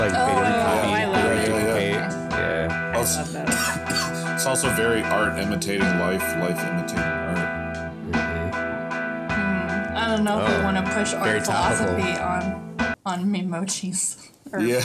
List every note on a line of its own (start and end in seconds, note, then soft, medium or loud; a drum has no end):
0.00 0.46 E2 loud
0.00 12.94 E3 medium
0.00 0.36 B3 medium
0.00 4.60 B3 medium
0.00 0.36 E4 medium
0.00 0.36 G4 loud
0.00 12.94 G4 medium
0.00 0.35 B4 medium
0.37 0.88 B3 medium
0.37 0.88 E4 medium
0.37 0.88 G4 medium
0.37 0.87 B4 medium
0.37 closed hi-hat medium
0.56 0.88 E2 medium
0.75 closed hi-hat medium
1.14 1.75 E2 loud
1.14 1.51 B3 medium
1.14 1.52 E4 medium
1.14 1.53 G4 medium
1.14 1.53 B4 loud
1.14 kick medium
1.14 snare loud
1.14 closed hi-hat medium
1.53 1.92 B3 medium
1.53 1.92 E4 medium
1.53 1.91 G4 medium
1.53 1.91 B4 medium
1.53 closed hi-hat medium
1.73 2.05 E3 medium
1.92 2.30 B3 medium
1.92 2.31 E4 medium
1.92 2.31 G4 medium
1.92 2.31 B4 medium
1.92 closed hi-hat medium
2.30 2.78 E2 loud
2.30 2.70 B3 medium
2.30 2.69 E4 medium
2.30 2.69 G4 medium
2.30 2.68 B4 loud
2.30 kick loud
2.30 closed hi-hat medium
2.69 3.21 B3 medium
2.69 3.21 E4 medium
2.69 3.21 G4 medium
2.69 3.20 B4 medium
2.69 closed hi-hat medium
2.89 3.21 E2 medium
3.09 closed hi-hat medium
3.47 4.08 E2 medium
3.47 3.85 B3 medium
3.47 3.85 E4 medium
3.47 3.86 G4 medium
3.47 3.86 B4 medium
3.47 kick medium
3.47 snare loud
3.47 closed hi-hat medium
3.86 4.25 B3 medium
3.86 4.25 E4 medium
3.86 4.25 G4 medium
3.86 4.24 B4 medium
3.86 closed hi-hat medium
4.06 4.38 E3 medium
4.25 4.63 B3 medium
4.25 4.63 E4 medium
4.25 4.64 G4 medium
4.25 4.64 B4 medium
4.25 closed hi-hat medium
4.64 5.12 E2 loud
4.64 12.94 A3 medium
4.64 5.03 B3 medium
4.64 5.03 E4 medium
4.64 5.03 G4 medium
4.64 5.02 B4 medium
4.64 kick loud
4.64 closed hi-hat loud
5.03 5.54 B3 medium
5.03 5.54 E4 medium
5.03 5.54 G4 medium
5.03 5.54 B4 medium
5.03 closed hi-hat medium
5.22 5.54 E2 medium
5.42 closed hi-hat medium
5.80 6.40 E2 medium
5.80 6.18 B3 medium
5.80 6.18 E4 medium
5.80 6.19 G4 medium
5.80 6.19 B4 loud
5.80 kick medium
5.80 snare medium
5.80 closed hi-hat medium
6.19 6.58 B3 medium
6.19 6.57 E4 medium
6.19 6.57 G4 medium
6.19 6.57 B4 medium
6.19 closed hi-hat medium
6.38 6.70 E3 medium
6.58 6.95 B3 medium
6.58 6.96 E4 medium
6.58 6.96 G4 medium
6.58 6.96 B4 medium
6.58 closed hi-hat medium
6.96 7.44 E2 loud
6.96 7.35 B3 medium
6.96 7.35 E4 medium
6.96 7.35 G4 medium
6.96 7.35 B4 medium
6.96 kick loud
6.96 closed hi-hat medium
7.36 7.87 B3 medium
7.36 7.87 E4 medium
7.36 7.86 G4 medium
7.36 7.86 B4 medium
7.36 closed hi-hat medium
7.55 7.87 E2 medium
7.74 closed hi-hat medium
8.13 8.73 E2 medium
8.13 8.51 B3 medium
8.13 8.52 E4 medium
8.13 8.52 G4 medium
8.13 8.52 B4 loud
8.13 kick medium
8.13 snare loud
8.13 closed hi-hat medium
8.52 8.91 B3 medium
8.52 8.91 E4 medium
8.52 8.90 G4 medium
8.52 8.90 B4 medium
8.52 closed hi-hat medium
8.72 9.03 E3 medium
8.91 9.28 B3 medium
8.91 9.29 E4 medium
8.91 9.29 G4 medium
8.91 9.30 B4 medium
8.91 closed hi-hat medium
9.29 9.77 E2 medium
9.29 9.68 B3 medium
9.29 9.67 E4 medium
9.29 9.67 G4 medium
9.29 9.66 B4 loud
9.29 kick loud
9.29 closed hi-hat medium
9.67 10.19 B3 medium
9.67 10.19 E4 medium
9.67 10.19 G4 medium
9.67 10.18 B4 medium
9.67 closed hi-hat medium
9.88 10.20 E2 medium
10.08 closed hi-hat medium
10.46 11.06 E2 medium
10.46 10.84 B3 medium
10.46 10.85 E4 medium
10.46 10.85 G4 medium
10.46 10.85 B4 medium
10.46 kick medium
10.46 snare loud
10.46 closed hi-hat medium
10.85 11.23 B3 medium
10.85 11.23 E4 medium
10.85 11.23 G4 medium
10.85 11.22 B4 medium
10.85 closed hi-hat medium
11.05 11.36 E3 medium
11.23 11.62 B3 medium
11.23 11.62 E4 medium
11.23 11.63 G4 medium
11.23 11.62 B4 medium
11.23 closed hi-hat medium
11.62 12.10 E2 medium
11.62 12.02 B3 medium
11.62 12.02 E4 medium
11.62 12.01 G4 medium
11.62 12.01 B4 loud
11.62 kick loud
11.62 closed hi-hat loud
12.02 12.53 B3 medium
12.02 12.53 E4 medium
12.02 12.52 G4 medium
12.02 12.52 B4 medium
12.02 closed hi-hat medium
12.21 12.52 E2 medium
12.41 closed hi-hat medium
12.79 12.94 E2 medium
12.79 12.94 B3 medium
12.79 12.94 E4 medium
12.79 12.94 G4 medium
12.79 12.94 B4 medium
12.79 kick medium
12.79 snare loud
12.79 closed hi-hat medium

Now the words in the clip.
Like Oh, they recopy, I love they it. reduplicate. Yeah. I love those. It's also very art imitating life, life imitating art. Hmm. Hmm. I don't know if Oh, we want to push art very topical. philosophy on on memojis or Yeah.